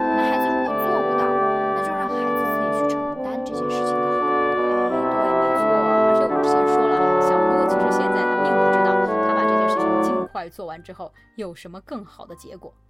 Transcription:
Already playing: A2 E4 A5
0.00 C4
0.32 C3
0.67 D3 A3 G4 D5
1.04 B3
1.39 A3
1.74 G3
2.09 D3 B3 D4 D5
2.45 A3
2.80 D4
3.16 C4
3.50 D3 B3 F#4 D5
3.85 D3
4.20 B2 D3
4.55 B2
4.90 C3 E4 E5
5.25 C3
5.59 D3 A3
5.94 C3
6.29 D3 F#4 A4
6.36 G4
6.44 A4
6.97 D3 F#3 D4
7.34 A2
7.68 B2 G3 B4
8.02 B2
8.37 D3 G3 B3
8.73 B2
9.07 A2 A3 C#5
9.42 A3
9.76 A2 F#3 D5
10.11 F#2

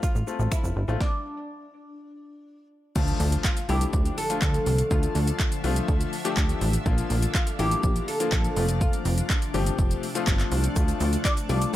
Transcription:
Already playing: A3 C4 F4
0.03 F4, kick, shaker
0.15 A1, shaker
0.27 A3 C4 F4, shaker
0.39 A1, shaker
0.52 E4, finger snap, kick, shaker
0.64 F1, shaker
0.76 G1
0.88 A1 A3 C4 F4, shaker
1.01 D4, kick, snare
2.96 D2 D3 F3 A3 D4 F4, kick, crash, impact, shaker
3.08 closed hi-hat, shaker
3.20 D2, open hi-hat, shaker
3.32 closed hi-hat, shaker
3.44 F4, kick, clap, shaker
3.57 closed hi-hat, shaker
3.69 C2 F3 A3 D4 E4 G4, open hi-hat, shaker
3.81 closed hi-hat, shaker
3.93 D2, kick, shaker
4.05 closed hi-hat, shaker
4.18 A4, open hi-hat, shaker
4.30 F3 A3 D4 F4, closed hi-hat, shaker
4.42 D2 A4, kick, clap, shaker
4.54 closed hi-hat, shaker
4.66 C2, open hi-hat, shaker
4.78 closed hi-hat, shaker
4.91 D2 F3 A3 D4 F4 E5, kick, shaker
5.03 closed hi-hat, shaker
5.15 D2, open hi-hat, shaker
5.27 closed hi-hat, shaker
5.40 kick, clap, shaker
5.52 closed hi-hat, shaker
5.64 C2 F3 A3 D4 F4, open hi-hat, shaker
5.76 closed hi-hat, shaker
5.88 D2, kick, shaker
6.01 closed hi-hat, shaker
6.13 open hi-hat, shaker
6.25 F3 A3 D4 G4, closed hi-hat, shaker
6.37 D2, kick, clap, shaker
6.49 closed hi-hat, shaker
6.61 A1, open hi-hat, shaker
6.73 closed hi-hat, shaker
6.86 A#1 F3 A#3 D4 F4, kick, shaker
6.98 closed hi-hat, shaker
7.10 A#1, open hi-hat, shaker
7.22 closed hi-hat, shaker
7.35 F4, kick, clap, shaker
7.47 closed hi-hat, shaker
7.59 A1 F3 A#3 D4 E4 G4, open hi-hat, shaker
7.71 closed hi-hat, shaker
7.83 A#1, kick, shaker
7.96 closed hi-hat, shaker
8.08 A4, open hi-hat, shaker
8.20 F3 A#3 D4 F4, closed hi-hat, shaker
8.32 A#1 A4, kick, clap, shaker
8.44 closed hi-hat, shaker
8.56 F1 C3 F3 A3 C4 F4, open hi-hat, shaker
8.69 closed hi-hat, shaker
8.81 F4, kick, shaker
8.93 closed hi-hat, shaker
9.05 F1, open hi-hat, shaker
9.18 closed hi-hat, shaker
9.30 kick, clap, shaker
9.42 closed hi-hat, shaker
9.54 G1 F3 A3 C4 G4, open hi-hat, shaker
9.66 closed hi-hat, shaker
9.78 F1, kick, shaker
9.91 closed hi-hat, shaker
10.03 open hi-hat, shaker
10.15 F3 A3 C4 F4, closed hi-hat, shaker
10.27 G1, kick, clap, shaker
10.39 clap, closed hi-hat, shaker
10.52 C2, open hi-hat, shaker
10.64 closed hi-hat, shaker
10.76 D2 D3 F3 A3 D4 F4, kick, shaker
10.88 closed hi-hat, shaker
11.00 D2, open hi-hat, shaker
11.13 closed hi-hat, shaker
11.25 D5, kick, clap, shaker
11.37 closed hi-hat, shaker
11.49 C2 F3 A3 D4 F4 D5, open hi-hat, shaker
11.61 closed hi-hat, shaker

